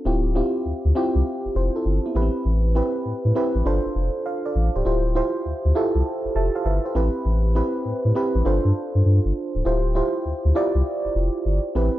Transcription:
0.05 D1 C4 E4 F4 G4
0.35 C4 E4 F4 G4
0.65 D2
0.85 D2
0.95 C4 E4 F4 G4
1.15 C2
1.45 F1
1.55 F1 G4 C5
1.76 E4 A4
1.85 G1
2.06 B3 E4
2.15 A1 B3 E4 G4 B4
2.22 C4
2.45 A1
2.75 C4 E4 G4 B4
3.05 A2
3.25 A2
3.35 C4 E4 G4 B4
3.55 A1
3.65 G1 D4 F4 A4 C5
3.85 F1
3.95 F1
4.26 C5 F5
4.46 A4 D5
4.55 A1
4.75 C#1 G4 C5
4.85 D1 E4 F4 G4 C5
5.15 E4 F4 G4 C5
5.45 D2
5.65 D2
5.75 E4 F4 G4 A4
5.95 C2
6.25 F1
6.35 F1 E5 A5
6.55 C5 F5
6.65 G1 B4 E5
6.85 G4 C5
6.95 A1 C4 E4 G4 B4
7.25 A1
7.55 C4 E4 G4 B4
7.85 A2
8.05 A2
8.15 C4 E4 G4 B4
8.35 A1
8.45 G1 D4 F4 A4 C5
8.65 G2
8.95 G2
9.05 G2
9.25 G1
9.55 C#1
9.65 D1 E4 F4 G4 C5
9.95 E4 F4 G4 C5
10.25 D2
10.45 D2
10.55 E4 F4 G4 D5
10.75 C2
11.05 F1
11.15 F1
11.45 G1
11.75 A1 C4 E4 G4 B4

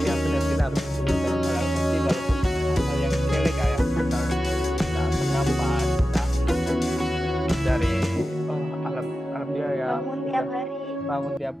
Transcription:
Already playing: D#2 F#3 C#4 D#4 C#5 D#5
0.06 F#3 C#4 D#4 A#4, open hi-hat
0.41 open hi-hat
0.60 C#2, kick
0.76 snare, open hi-hat
0.94 closed hi-hat
1.08 E2 F#3 C#4 D#4 D#5, open hi-hat
1.27 F#3 C#4 D#4 D#5, closed hi-hat
1.43 open hi-hat
1.61 C#4
1.76 open hi-hat
2.09 C#4, snare, open hi-hat
2.29 kick
2.43 D#2 F#4, kick, open hi-hat
2.76 C#2 E3 B3 C#4 G#4 B4, kick, open hi-hat
3.10 snare, open hi-hat
3.29 G#4, snare
3.45 snare, open hi-hat
3.64 kick
3.78 E3 B3 C#4 B4, kick, open hi-hat
3.96 E3 B3 C#4 B4
4.11 open hi-hat
4.31 F#4, closed hi-hat
4.45 open hi-hat
4.64 closed hi-hat
4.78 D#2 F#4, snare, open hi-hat
5.12 C#2, open hi-hat
5.46 E3 B3 C#4 F#4 G#4, open hi-hat
5.79 open hi-hat
5.99 B1, kick
6.14 snare, open hi-hat
6.33 closed hi-hat
6.48 D#2 E3 B3 C#4 F#4 B4, open hi-hat
6.66 B3 C#4 E4 B4, closed hi-hat
6.82 open hi-hat
7.00 F#4
7.49 C#2 E4, snare, open hi-hat
7.68 kick
7.83 F#2 E4, kick, open hi-hat
8.02 snare, open hi-hat
8.16 D#3 A#3 C#4 F#4 C#5

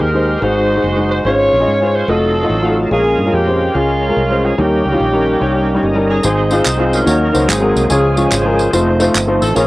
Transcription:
Already playing: G#2 G#3 D#4 G4 C5
0.00 D#2 D#4 G4 A#4
0.14 G#3 D#4 G4 C5
0.41 G#1 G#2 G#3 D#4 F#4 A#4 C5
0.48 C5
0.76 G#3 D#4 F#4 G#4
0.84 F#1
0.97 G#3 D#4 F#4 C5
1.11 C5
1.25 G#1 G#2 G#3 C#4 F4 B4 C5 C#5
1.30 C#5
1.52 A#1
1.60 G#3 C#4 F4 D#5
1.67 G#2
1.81 G#3 C#4 F4 C5
1.95 C5
2.08 F1 F#3 A3 C4 D#4 F4 F#4 G#4 A4 D#5
2.14 A4
2.43 A3 F4 F#4 D#5
2.50 A1
2.63 A3 F4 F#4 F5
2.91 A#1 A#2 G#3 C#4 F4 G#4 A#4
3.18 G2
3.26 G#3 C#4 F4 A#4
3.33 F2 C#4 G4
3.46 G#3 C#4 F4 C5
3.74 C#2 G#3 C#4 F4 G#4
4.09 G#3 C#4 F4 A#4
4.17 C2
4.30 G#3 C#4 F4 C5
4.45 G#4
4.58 D#2 D#3 G3 A#3 C#4 D#4 G4 A#4
4.85 C#2
4.92 G3 C#4 D#4 F4
5.00 A#1
5.13 G3 C#4 D#4 A#4
5.40 C2 G3 C#4 D#4 C#5
5.74 G3 C#4 D#4 C#5
5.83 G1 D#5
5.95 G3 C#4 D#4 A#4
6.10 G#4 A#5
6.23 G#1 G#2 G#3 C4 D#4 G#4 C5, tambourine
6.51 G#3 C4 D#4 F4 G#4 C5, tambourine
6.65 C2, clap, tambourine
6.78 G#3 C4 D#4 F4
6.92 C#4 F#4 A#4, tambourine
7.06 D#2 D#3 F#3 A#3 C#4 D#4 F#4 A#4 C#5, tambourine
7.32 C#2 A#3 D#4 F#4 C5, tambourine
7.48 G#1 G#2 F#3 A#3 C4 D#4 G#4, clap, tambourine
7.61 G#3 C4 F#4 A#4
7.76 C2, tambourine
7.89 C#2 C#3 F3 G#3 C#4 F4 G#4 C#5, tambourine
8.16 G#3 C#4 F4 C#5, tambourine
8.32 G#1 F4 G#4 C5, clap, tambourine
8.44 G#3 C#4 F4 A#4
8.59 tambourine
8.73 F1 F3 A3 C4 D#4 F4 C5, tambourine
9.00 A3 D#4 F4 C5, tambourine
9.15 G1, clap, tambourine
9.27 A3 D#4 F4 C5
9.41 A1 A4, tambourine
9.55 A#1 A#2 F3 A#3 C#4 F4 G#4 A#4 C#5, tambourine

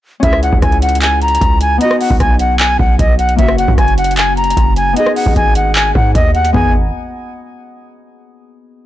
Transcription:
0.20 C#2 C#4 E4 E5, kick, closed hi-hat
0.26 G#4
0.33 cross-stick
0.43 F#5, closed hi-hat
0.53 C#2, kick
0.62 C#2 G#5, kick, cross-stick, closed hi-hat
0.72 closed hi-hat
0.82 F#5, closed hi-hat
0.89 closed hi-hat
0.95 closed hi-hat
1.01 G#5, clap, closed hi-hat
1.22 A#5, closed hi-hat
1.28 closed hi-hat
1.35 closed hi-hat
1.41 C#2, kick, closed hi-hat
1.61 G#5, closed hi-hat
1.78 B3 D#4 D#5, closed hi-hat
1.84 F#4
1.91 cross-stick
2.00 F#5, open hi-hat
2.10 B1, kick
2.20 B1 G#5, kick, cross-stick, closed hi-hat
2.39 F#5, closed hi-hat
2.59 G#5, clap, closed hi-hat
2.79 B1 F#5, kick
2.99 B1 D#5, kick, closed hi-hat
3.19 F#5, closed hi-hat
3.29 closed hi-hat
3.36 F#1 A#3 C#4 E5, kick, closed hi-hat
3.42 F#4
3.48 cross-stick
3.58 F#5, closed hi-hat
3.68 F#2, kick
3.78 F#1 G#5, kick, cross-stick, closed hi-hat
3.88 closed hi-hat
3.98 F#5, closed hi-hat
4.04 closed hi-hat
4.11 closed hi-hat
4.17 G#5, clap, closed hi-hat
4.37 A#5, closed hi-hat
4.44 closed hi-hat
4.50 closed hi-hat
4.57 F#1, kick, closed hi-hat
4.76 G#5, closed hi-hat
4.93 B3 D#4, closed hi-hat
4.97 G#4 D#5
5.06 cross-stick
5.16 F#5, open hi-hat
5.26 G#1, kick
5.36 G#1 G#5, kick, closed hi-hat
5.55 F#5, closed hi-hat
5.75 G#5, clap, closed hi-hat
5.95 G#2 F#5, kick
6.15 D#2 D#5, kick, closed hi-hat
6.35 F#5, closed hi-hat
6.45 closed hi-hat
6.53 G#1 B3 D#4 G#4 G#5, kick, floor tom

